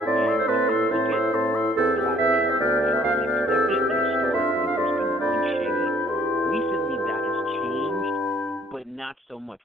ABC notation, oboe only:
X:1
M:4/4
L:1/8
Q:1/4=138
K:Am
V:1 name="Oboe"
a c' a c' a c' a c' | [K:C] g g g g g g g g | g g g g f f f f | g2 g2 g4 |
g2 g2 g3 z |]